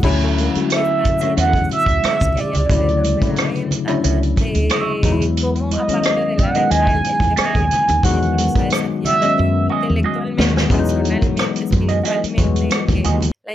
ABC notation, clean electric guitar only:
X:1
M:4/4
L:1/16
Q:"Swing 16ths" 1/4=90
K:Edor
V:1 name="Clean electric guitar"
z6 z [Fce] [Fce] z3 [Fce] z3 | z6 z [Fce] [Fce] z3 [Fce] z3 | z6 z [F^G^d] [FGd] z3 [FGd] z3 | z6 z [F^G^d] z2 [FGd] z [FGd] z3 |
z6 z [F^G^d] [FGd] z4 z [FGd] z |]